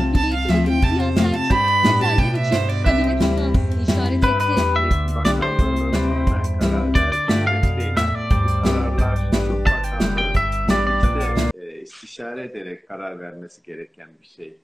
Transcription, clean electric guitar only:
0, 0, Header, 1, 2, 480
1, 0, Start_track
1, 0, Tempo, 339943
1, 215, Time_signature, 4, 2, 24, 8
1, 16251, End_track
2, 0, Start_track
2, 0, Title_t, "Clean electric guitar"
2, 0, Program_c, 0, 27
2, 5980, Note_on_c, 0, 71, 95
2, 6201, Note_off_c, 0, 71, 0
2, 6218, Note_on_c, 0, 71, 85
2, 6709, Note_off_c, 0, 71, 0
2, 6719, Note_on_c, 0, 76, 112
2, 7375, Note_off_c, 0, 76, 0
2, 7414, Note_on_c, 0, 74, 93
2, 7485, Note_off_c, 0, 74, 0
2, 7658, Note_on_c, 0, 72, 89
2, 9095, Note_off_c, 0, 72, 0
2, 9816, Note_on_c, 0, 74, 104
2, 10036, Note_off_c, 0, 74, 0
2, 10053, Note_on_c, 0, 74, 90
2, 10541, Note_off_c, 0, 74, 0
2, 10547, Note_on_c, 0, 77, 106
2, 11209, Note_off_c, 0, 77, 0
2, 11256, Note_on_c, 0, 76, 92
2, 11507, Note_off_c, 0, 76, 0
2, 11507, Note_on_c, 0, 74, 80
2, 12940, Note_off_c, 0, 74, 0
2, 13648, Note_on_c, 0, 81, 112
2, 13894, Note_off_c, 0, 81, 0
2, 13894, Note_on_c, 0, 79, 95
2, 14358, Note_off_c, 0, 79, 0
2, 14375, Note_on_c, 0, 79, 97
2, 14597, Note_off_c, 0, 79, 0
2, 14635, Note_on_c, 0, 76, 98
2, 15071, Note_off_c, 0, 76, 0
2, 15115, Note_on_c, 0, 74, 89
2, 15327, Note_off_c, 0, 74, 0
2, 15344, Note_on_c, 0, 74, 77
2, 16242, Note_off_c, 0, 74, 0
2, 16251, End_track
0, 0, End_of_file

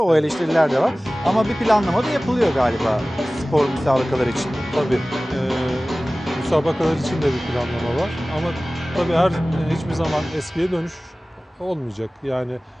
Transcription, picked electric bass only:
0, 0, Header, 1, 2, 480
1, 0, Start_track
1, 0, Key_signature, 4, "major"
1, 0, Tempo, 385604
1, 1321, Time_signature, 4, 2, 24, 8
1, 7081, Tempo, 382166
1, 15448, End_track
2, 0, Start_track
2, 0, Title_t, "Picked electric bass"
2, 0, Program_c, 0, 34
2, 1324, Note_on_c, 0, 37, 103
2, 1513, Note_off_c, 0, 37, 0
2, 1565, Note_on_c, 0, 35, 84
2, 1753, Note_off_c, 0, 35, 0
2, 1799, Note_on_c, 0, 37, 89
2, 1990, Note_off_c, 0, 37, 0
2, 2044, Note_on_c, 0, 37, 94
2, 2233, Note_off_c, 0, 37, 0
2, 2280, Note_on_c, 0, 35, 97
2, 2661, Note_off_c, 0, 35, 0
2, 2762, Note_on_c, 0, 35, 97
2, 2952, Note_off_c, 0, 35, 0
2, 2999, Note_on_c, 0, 28, 91
2, 3191, Note_off_c, 0, 28, 0
2, 3241, Note_on_c, 0, 28, 105
2, 3432, Note_off_c, 0, 28, 0
2, 3484, Note_on_c, 0, 28, 89
2, 3674, Note_off_c, 0, 28, 0
2, 3728, Note_on_c, 0, 28, 89
2, 3917, Note_off_c, 0, 28, 0
2, 3964, Note_on_c, 0, 30, 94
2, 4154, Note_off_c, 0, 30, 0
2, 4203, Note_on_c, 0, 30, 95
2, 4394, Note_off_c, 0, 30, 0
2, 4449, Note_on_c, 0, 30, 91
2, 4637, Note_off_c, 0, 30, 0
2, 4687, Note_on_c, 0, 30, 102
2, 5065, Note_off_c, 0, 30, 0
2, 5175, Note_on_c, 0, 37, 98
2, 5361, Note_off_c, 0, 37, 0
2, 5426, Note_on_c, 0, 35, 86
2, 5607, Note_off_c, 0, 35, 0
2, 5650, Note_on_c, 0, 37, 83
2, 5837, Note_off_c, 0, 37, 0
2, 5895, Note_on_c, 0, 33, 91
2, 6080, Note_off_c, 0, 33, 0
2, 6125, Note_on_c, 0, 35, 91
2, 6503, Note_off_c, 0, 35, 0
2, 6601, Note_on_c, 0, 42, 97
2, 6791, Note_off_c, 0, 42, 0
2, 6836, Note_on_c, 0, 28, 83
2, 7027, Note_off_c, 0, 28, 0
2, 7082, Note_on_c, 0, 28, 105
2, 7272, Note_off_c, 0, 28, 0
2, 7320, Note_on_c, 0, 28, 85
2, 7511, Note_off_c, 0, 28, 0
2, 7557, Note_on_c, 0, 28, 90
2, 7750, Note_off_c, 0, 28, 0
2, 7801, Note_on_c, 0, 30, 96
2, 7992, Note_off_c, 0, 30, 0
2, 8041, Note_on_c, 0, 30, 98
2, 8233, Note_off_c, 0, 30, 0
2, 8285, Note_on_c, 0, 30, 86
2, 8475, Note_off_c, 0, 30, 0
2, 8524, Note_on_c, 0, 30, 97
2, 8905, Note_off_c, 0, 30, 0
2, 9001, Note_on_c, 0, 28, 92
2, 12446, Note_off_c, 0, 28, 0
2, 12559, Note_on_c, 0, 28, 92
2, 12759, Note_off_c, 0, 28, 0
2, 15448, End_track
0, 0, End_of_file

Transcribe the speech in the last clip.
O eleştiriler de var. Ama bir planlama da yapılıyor galiba spor müsabakaları için. Tabii. e, müsabakalar için de bir planlama var ama tabii her hiçbir zaman eskiye dönüş olmayacak. Yani